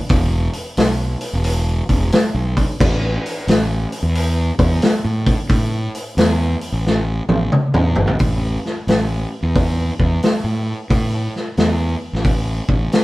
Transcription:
0.09 E1, kick, open hi-hat
0.53 open hi-hat
0.77 B1, snare, open hi-hat
1.21 open hi-hat
1.33 E1
1.44 open hi-hat
1.89 E1, kick, open hi-hat
2.12 snare, open hi-hat
2.34 B1
2.57 kick, open hi-hat
2.80 A1, kick, crash
3.26 open hi-hat
3.47 A1, snare, open hi-hat
3.92 open hi-hat
4.03 E2
4.15 open hi-hat
4.59 E2, kick, open hi-hat
4.82 snare, open hi-hat
5.04 A2
5.26 kick, open hi-hat
5.49 A2, kick, open hi-hat
5.95 open hi-hat
6.17 E2, snare, open hi-hat
6.61 open hi-hat
6.72 A1
6.86 snare
7.29 A1, high tom
7.52 mid tom
7.74 E2, mid tom
7.96 G1, floor tom
8.07 A1, floor tom
8.19 A1, kick, open hi-hat
8.65 snare
8.87 A1, snare, open hi-hat
9.43 E2
9.55 kick, open hi-hat
9.99 E2, kick
10.22 snare, open hi-hat
10.44 A2
10.90 A2, kick, open hi-hat
11.36 snare
11.57 E2, snare, open hi-hat
12.13 A1, snare
12.24 kick, open hi-hat
12.68 A1, kick
12.92 snare, open hi-hat

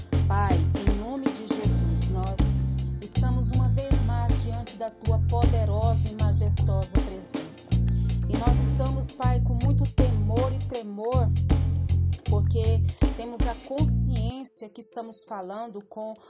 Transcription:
0.13 F1, snare
0.50 F1, snare
0.75 snare
0.87 kick, snare
1.26 snare
1.51 snare
1.63 A#1, closed hi-hat
2.02 closed hi-hat
2.26 closed hi-hat
2.39 C2, kick, snare, closed hi-hat
2.78 closed hi-hat
3.02 closed hi-hat
3.15 A#1, closed hi-hat
3.53 A1, closed hi-hat
3.78 closed hi-hat
3.91 G1, kick, snare, closed hi-hat
4.29 kick, snare, closed hi-hat
4.53 closed hi-hat
4.67 closed hi-hat
5.05 F1, closed hi-hat
5.29 closed hi-hat
5.42 F1, kick, snare, closed hi-hat
5.82 F1, open hi-hat
6.06 closed hi-hat
6.19 F1, closed hi-hat
6.57 F1, closed hi-hat
6.82 closed hi-hat
6.95 kick, snare, closed hi-hat
7.34 snare, closed hi-hat
7.58 closed hi-hat
7.72 A#1, closed hi-hat
8.09 closed hi-hat
8.33 snare, closed hi-hat
8.46 C2, kick, snare, closed hi-hat
8.86 closed hi-hat
9.09 closed hi-hat
9.22 A#1, closed hi-hat
9.61 A1, closed hi-hat
9.85 closed hi-hat
9.98 G1, kick, snare, closed hi-hat
10.37 snare, closed hi-hat
10.60 closed hi-hat
10.74 closed hi-hat
11.12 F1, closed hi-hat
11.36 closed hi-hat
11.50 F1, kick, snare, closed hi-hat
11.89 F1, closed hi-hat
12.13 closed hi-hat
12.26 F1, closed hi-hat
12.64 F1, closed hi-hat
12.89 closed hi-hat
13.01 kick, snare, closed hi-hat
13.40 kick, snare, open hi-hat
13.64 closed hi-hat
13.78 A#1, closed hi-hat
14.16 closed hi-hat

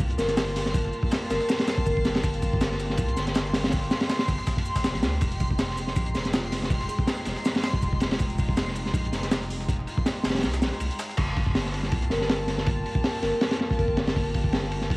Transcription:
Already playing: A#3 F4 G4 A5 C6
0.00 C2, open hi-hat
0.10 closed hi-hat
0.18 G1 A#4, snare, open hi-hat, shaker
0.28 snare, closed hi-hat
0.37 snare, open hi-hat, shaker
0.47 snare
0.56 snare, open hi-hat
0.66 snare
0.74 kick, open hi-hat, shaker
0.85 snare
0.93 open hi-hat, shaker
1.03 kick
1.11 snare, open hi-hat, shaker
1.30 G1 A#4, snare, open hi-hat, shaker
1.40 snare
1.49 snare, open hi-hat, shaker
1.59 snare, open hi-hat
1.68 snare, open hi-hat, shaker
1.78 kick
1.86 G1 A#4, kick, open hi-hat, shaker
1.97 kick
2.05 snare, open hi-hat, shaker
2.15 snare, open hi-hat
2.24 G1, kick, open hi-hat, shaker
2.34 closed hi-hat
2.42 kick, open hi-hat, shaker
2.53 kick
2.61 snare, open hi-hat, shaker
2.72 snare
2.80 open hi-hat, shaker
2.90 snare
2.97 C2, kick, open hi-hat, shaker
3.08 closed hi-hat
3.17 G1, snare, open hi-hat, shaker
3.27 snare, closed hi-hat
3.34 snare, open hi-hat, shaker
3.45 snare
3.53 snare, open hi-hat
3.64 snare, open hi-hat
3.68 snare, open hi-hat
3.72 kick, open hi-hat, shaker
3.83 snare
3.91 snare, open hi-hat, shaker
4.01 snare, open hi-hat
4.10 snare, open hi-hat, shaker
4.19 snare, open hi-hat
4.28 G1, kick, snare, open hi-hat, shaker
4.39 snare
4.47 kick, snare, open hi-hat, shaker
4.57 kick, open hi-hat
4.66 shaker
4.76 kick, snare, open hi-hat, shaker
4.84 F1, snare, open hi-hat, shaker
4.95 A#1, snare, open hi-hat
5.03 D2, snare, open hi-hat, shaker
5.21 F1 G#3 D#4 F4, kick, open hi-hat, shaker
5.32 closed hi-hat
5.40 kick, open hi-hat, shaker
5.51 kick
5.59 snare, open hi-hat, shaker
5.70 snare
5.77 open hi-hat, shaker
5.87 snare
5.96 A#1, kick, open hi-hat, shaker
6.06 closed hi-hat
6.14 F1 G#4, snare, open hi-hat, shaker
6.25 snare, closed hi-hat
6.33 F4, snare, open hi-hat, shaker
6.43 snare
6.52 snare, open hi-hat
6.62 snare
6.70 kick, open hi-hat, shaker
6.81 snare
6.89 G#4, open hi-hat, shaker
6.99 kick
7.08 snare, open hi-hat, shaker
7.26 F1, snare, open hi-hat, shaker
7.37 snare
7.45 snare, open hi-hat, shaker
7.55 snare, open hi-hat
7.64 snare, open hi-hat, shaker
7.74 kick
7.82 F1, kick, open hi-hat, shaker
7.93 kick
8.00 snare, open hi-hat, shaker
8.11 snare, open hi-hat
8.19 F1, kick, open hi-hat, shaker
8.30 closed hi-hat
8.39 kick, open hi-hat, shaker
8.49 kick
8.57 snare, open hi-hat, shaker
8.68 snare
8.76 open hi-hat, shaker
8.86 snare
8.94 A#1, kick, open hi-hat, shaker
9.05 closed hi-hat
9.13 F1, snare, open hi-hat, shaker
9.23 snare, closed hi-hat
9.32 snare, open hi-hat, shaker
9.42 snare
9.50 open hi-hat
9.61 snare
9.69 kick, open hi-hat, shaker
9.79 snare
9.87 open hi-hat, shaker
9.98 kick
10.06 snare, open hi-hat, shaker
10.24 F1, snare, open hi-hat, shaker
10.29 snare, open hi-hat
10.35 snare, open hi-hat
10.38 snare, open hi-hat
10.43 C2, snare, open hi-hat, shaker
10.54 snare, closed hi-hat, shaker
10.62 A#1, snare, open hi-hat, shaker
10.72 snare
10.80 C2, open hi-hat, shaker
10.91 closed hi-hat
10.99 snare, open hi-hat, shaker
11.10 snare
11.17 G1 A#3 F4 G4 A5, kick, open hi-hat, crash
11.37 kick, open hi-hat
11.47 kick
11.55 snare, open hi-hat
11.66 snare
11.74 open hi-hat
11.83 snare
11.92 C2, kick, open hi-hat
12.02 closed hi-hat
12.10 G1 A#4, snare, open hi-hat
12.21 snare
12.29 snare, open hi-hat
12.48 snare, open hi-hat
12.58 snare
12.66 kick, open hi-hat
12.86 open hi-hat
12.95 kick
13.04 snare, open hi-hat
13.22 G1 A#4, snare, open hi-hat
13.41 snare, open hi-hat
13.51 snare, open hi-hat
13.60 snare, open hi-hat
13.71 kick
13.79 G1 A#4, kick, open hi-hat
13.88 kick
13.97 snare, open hi-hat
14.07 snare, open hi-hat
14.16 G1, kick, open hi-hat
14.34 kick, open hi-hat
14.44 kick
14.53 snare, open hi-hat
14.63 snare
14.72 open hi-hat
14.81 snare
14.90 C2, kick, open hi-hat

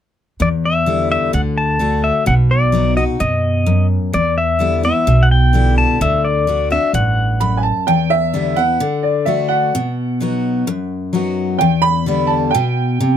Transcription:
0.40 E2 D5
0.65 E5
0.86 D3 G3 B3 E4
1.12 E5
1.33 D2 D3 F#5
1.58 A5
1.79 D3 A3 D4 F#4
2.04 E5
2.26 B1 B2 F#5
2.51 D5
2.72 F#3 B3 D#4 F#4
2.97 D#4 F#4 D#5
3.20 F#2 B2 D#5
3.66 F#2
4.13 E2 D5
4.38 E5
4.59 D3 G3 B3 E4
4.83 B3 E4 E5
5.07 B1 B2
5.23 F#5
5.31 G5
5.53 D3 G3 B3 E4
5.78 A5
6.01 D2 D3 E5
6.25 D5
6.47 D3 A3 D4 F#4
6.70 D4 F#4 E5
6.93 A1 G2 F#5
7.40 F#2 B5
7.57 G#5
7.63 A5
7.87 E2 G5
8.10 E5
8.33 D3 G3 B3 E4
8.56 B3 E4 F#5
8.80 D3
9.03 D5
9.25 D3 A3 D4 F#4 E5
9.48 F#5
9.75 B2
10.20 F#3 B3 D#4 F#4
10.67 F#2
11.13 F#3 B3 D#4 F#4
11.58 E2 G5
11.82 B5
12.06 D3 G3 B3 E4
12.27 A5
12.51 B2 G5
13.00 C3

